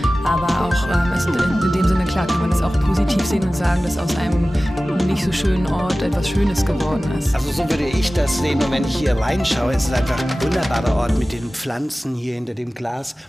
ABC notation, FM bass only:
X:1
M:4/4
L:1/8
Q:1/4=133
K:Dm
V:1 name="FM bass" clef=bass
F,,, F,,, F,,, G,,, F,,, F,, F,,, C,, | D,, D,, D,, E,, D,, D, D,, C,, | D,, D,, D,, E,, D,, D, D,, F,,, | G,,, G,,, G,,, A,,, G,,, G,, G,,, G,,, |
F,,, F,,, F,,, G,,, F,,, F,, F,,, B,,, | C,, C,, C,, D,, C,, C, C,, C,, | D,, D,, z6 |]